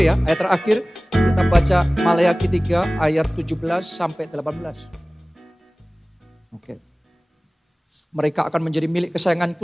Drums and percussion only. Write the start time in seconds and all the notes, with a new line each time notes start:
0.10 closed hi-hat
0.28 closed hi-hat
0.53 closed hi-hat
0.71 closed hi-hat, cabasa
0.96 closed hi-hat
1.12 closed hi-hat, cabasa
1.37 cabasa
1.55 kick, cross-stick, closed hi-hat
1.80 closed hi-hat, cabasa
1.96 closed hi-hat, cabasa
2.22 closed hi-hat
2.40 closed hi-hat, cabasa
2.65 closed hi-hat
2.82 closed hi-hat, cabasa
3.06 closed hi-hat, cabasa
3.24 kick, cross-stick, closed hi-hat
3.48 closed hi-hat, cabasa
3.67 closed hi-hat, cabasa
3.92 closed hi-hat
4.09 closed hi-hat, cabasa
4.34 closed hi-hat
4.50 closed hi-hat, cabasa
4.76 closed hi-hat, cabasa
4.93 kick, cross-stick, closed hi-hat
5.19 closed hi-hat, cabasa
5.35 closed hi-hat, cabasa
5.78 closed hi-hat, cabasa
6.03 closed hi-hat
6.20 closed hi-hat, cabasa
6.44 closed hi-hat, cabasa
6.63 cross-stick, closed hi-hat
6.86 closed hi-hat, cabasa
7.03 closed hi-hat, cabasa
7.29 closed hi-hat